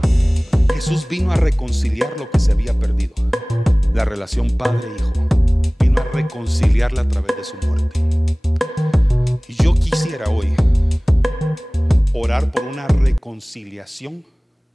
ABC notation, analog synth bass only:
X:1
M:4/4
L:1/16
Q:1/4=91
K:Bbphr
V:1 name="Analog synth bass" clef=bass
E,,3 E,, E, E, z E,,2 z D,,2 z2 B,,,2 | B,,,3 B,,, B,, B,, z B,,,2 z B,,,2 B,, z B,,, =D,, | E,,3 E,, E, E, z E,,2 z D,,2 z2 =D,,2 | ^D,,3 D,, ^D, D, z =B,,2 z D,,2 D, z D,, =D,, |
E,,3 E,, E, E, z E,,2 z D,,2 z2 B,,,2 |]